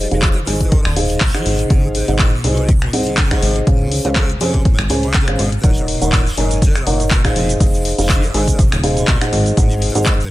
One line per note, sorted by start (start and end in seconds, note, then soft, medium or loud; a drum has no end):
0.11 0.43 F1 medium
0.11 0.32 D#4 medium
0.11 0.32 G#4 medium
0.11 0.32 C5 medium
0.11 0.32 F5 medium
0.11 closed hi-hat soft
0.22 kick loud
0.22 clap loud
0.22 closed hi-hat medium
0.47 0.81 G#1 medium
0.47 0.68 D#4 medium
0.47 0.68 G#4 medium
0.47 0.68 C5 medium
0.47 0.68 G#5 medium
0.47 open hi-hat loud
0.61 kick medium
0.61 closed hi-hat medium
0.72 kick loud
0.72 closed hi-hat medium
0.85 1.17 D#1 loud
0.85 finger snap medium
0.96 1.17 D#4 medium
0.96 1.17 G#4 medium
0.96 1.17 C5 medium
0.96 1.17 F5 medium
0.96 open hi-hat loud
1.10 closed hi-hat medium
1.21 1.31 C2 loud
1.21 kick loud
1.21 clap loud
1.21 closed hi-hat medium
1.34 1.68 D#4 medium
1.34 1.68 G#4 medium
1.34 1.68 C5 medium
1.34 1.68 F#5 loud
1.34 finger snap medium
1.34 closed hi-hat soft
1.46 1.65 G#1 loud
1.46 open hi-hat loud
1.59 closed hi-hat medium
1.70 2.03 G#1 loud
1.70 2.05 D#4 medium
1.70 2.05 G#4 medium
1.70 2.05 C5 medium
1.70 2.05 F#5 medium
1.70 kick loud
1.70 closed hi-hat medium
1.95 open hi-hat loud
2.08 2.40 G#1 medium
2.08 2.29 D#4 medium
2.08 2.29 G#4 medium
2.08 2.29 C5 medium
2.08 2.29 F#5 medium
2.08 closed hi-hat soft
2.19 kick loud
2.19 clap loud
2.19 closed hi-hat medium
2.44 2.89 C2 loud
2.44 2.65 D#4 medium
2.44 2.65 G#4 medium
2.44 2.65 C5 medium
2.44 2.65 G#5 medium
2.44 open hi-hat loud
2.57 closed hi-hat soft
2.69 kick loud
2.69 closed hi-hat medium
2.82 finger snap medium
2.93 3.38 C2 medium
2.93 3.14 D#4 medium
2.93 3.14 G#4 medium
2.93 3.14 C5 medium
2.93 3.14 F#5 medium
2.93 open hi-hat loud
3.07 closed hi-hat medium
3.17 kick loud
3.17 clap loud
3.17 closed hi-hat medium
3.31 3.64 D#4 medium
3.31 3.64 G#4 medium
3.31 3.64 C5 medium
3.31 3.64 F#5 loud
3.31 finger snap medium
3.31 kick medium
3.31 closed hi-hat soft
3.42 3.62 G#1 medium
3.42 open hi-hat loud
3.56 closed hi-hat soft
3.67 4.00 C#2 medium
3.67 4.02 C#4 medium
3.67 4.02 G#4 medium
3.67 4.02 C5 medium
3.67 4.02 F5 medium
3.67 kick loud
3.67 closed hi-hat medium
3.92 open hi-hat loud
4.05 4.37 C#2 medium
4.05 4.25 C#4 medium
4.05 4.25 G#4 medium
4.05 4.25 C5 medium
4.05 4.25 F5 medium
4.05 closed hi-hat soft
4.16 kick loud
4.16 clap loud
4.16 closed hi-hat medium
4.29 closed hi-hat soft
4.41 4.74 F2 medium
4.41 4.62 C#4 medium
4.41 4.62 G#4 medium
4.41 4.62 C5 medium
4.41 4.62 G#5 medium
4.41 open hi-hat loud
4.54 kick medium
4.54 closed hi-hat soft
4.65 kick loud
4.65 closed hi-hat medium
4.79 4.89 G#1 loud
4.79 finger snap medium
4.90 5.23 C#2 loud
4.90 5.04 C#4 medium
4.90 5.04 G#4 medium
4.90 5.04 C5 medium
4.90 5.04 G#5 medium
4.90 open hi-hat loud
5.03 closed hi-hat soft
5.14 kick loud
5.14 clap loud
5.14 closed hi-hat medium
5.28 5.37 G#1 medium
5.28 5.40 C#4 medium
5.28 5.40 G#4 medium
5.28 5.40 C5 medium
5.28 5.40 F5 medium
5.28 finger snap medium
5.28 closed hi-hat soft
5.39 5.59 G#1 medium
5.39 open hi-hat loud
5.52 closed hi-hat soft
5.64 5.97 D#1 loud
5.64 5.98 D#4 medium
5.64 5.98 A#4 medium
5.64 5.98 C#5 medium
5.64 5.98 F#5 medium
5.64 kick loud
5.64 closed hi-hat medium
5.64 cabasa medium
5.77 cabasa soft
5.88 open hi-hat loud
6.02 6.33 D#1 medium
6.02 6.22 D#4 medium
6.02 6.22 A#4 medium
6.02 6.22 C#5 medium
6.02 6.22 F#5 medium
6.02 closed hi-hat soft
6.02 cabasa medium
6.12 kick loud
6.12 clap loud
6.12 closed hi-hat medium
6.12 cabasa medium
6.26 cabasa soft
6.37 6.83 F#1 medium
6.37 6.58 D#4 medium
6.37 6.58 A#4 medium
6.37 6.58 C#5 medium
6.37 6.58 G#5 medium
6.37 open hi-hat loud
6.51 closed hi-hat soft
6.51 cabasa medium
6.62 kick loud
6.62 closed hi-hat medium
6.62 cabasa medium
6.75 finger snap medium
6.75 cabasa soft
6.87 7.32 F#1 medium
6.87 7.08 D#4 medium
6.87 7.08 A#4 medium
6.87 7.08 C#5 medium
6.87 7.08 F#5 medium
6.87 open hi-hat loud
7.00 closed hi-hat soft
7.00 cabasa medium
7.11 kick loud
7.11 clap loud
7.11 closed hi-hat medium
7.11 cabasa medium
7.25 7.58 D#4 medium
7.25 7.58 G#4 medium
7.25 7.58 C5 medium
7.25 7.58 F5 loud
7.25 finger snap medium
7.25 kick medium
7.25 closed hi-hat soft
7.25 cabasa soft
7.36 7.55 F1 loud
7.36 open hi-hat loud
7.49 closed hi-hat soft
7.49 cabasa medium
7.60 7.94 F1 loud
7.60 7.95 D#4 medium
7.60 7.95 G#4 medium
7.60 7.95 C5 medium
7.60 kick loud
7.60 closed hi-hat medium
7.60 cabasa medium
7.74 cabasa soft
7.85 open hi-hat loud
7.98 8.30 F1 medium
7.98 8.19 D#4 medium
7.98 8.19 G#4 medium
7.98 8.19 C5 medium
7.98 8.19 F5 loud
7.98 closed hi-hat medium
7.98 cabasa medium
8.09 kick loud
8.09 clap loud
8.09 closed hi-hat medium
8.09 cabasa medium
8.23 cabasa soft
8.34 8.67 G#1 medium
8.34 8.55 D#4 medium
8.34 8.55 G#4 medium
8.34 8.55 C5 medium
8.34 8.55 G#5 medium
8.34 open hi-hat loud
8.48 kick medium
8.48 closed hi-hat soft
8.48 cabasa medium
8.59 kick loud
8.59 closed hi-hat medium
8.59 cabasa medium
8.72 9.04 D#1 loud
8.72 finger snap medium
8.72 cabasa soft
8.84 9.04 D#4 medium
8.84 9.04 G#4 medium
8.84 9.04 C5 medium
8.84 9.04 F5 medium
8.84 open hi-hat loud
8.97 closed hi-hat medium
8.97 cabasa medium
9.08 9.18 C2 loud
9.08 kick loud
9.08 clap loud
9.08 closed hi-hat medium
9.08 cabasa medium
9.21 9.55 D#4 medium
9.21 9.55 G#4 medium
9.21 9.55 C5 medium
9.21 9.55 F#5 loud
9.21 finger snap medium
9.21 closed hi-hat soft
9.21 cabasa soft
9.33 9.52 G#1 loud
9.33 open hi-hat loud
9.46 closed hi-hat soft
9.46 cabasa medium
9.57 9.90 G#1 loud
9.57 9.92 D#4 medium
9.57 9.92 G#4 medium
9.57 9.92 C5 medium
9.57 9.92 F#5 medium
9.57 kick loud
9.57 closed hi-hat medium
9.57 cabasa medium
9.71 cabasa soft
9.82 open hi-hat loud
9.95 10.25 G#1 medium
9.95 10.15 D#4 medium
9.95 10.15 G#4 medium
9.95 10.16 C5 medium
9.95 10.16 F#5 medium
9.95 closed hi-hat medium
9.95 cabasa medium
10.06 kick loud
10.06 clap loud
10.06 closed hi-hat medium
10.06 cabasa medium
10.20 cabasa soft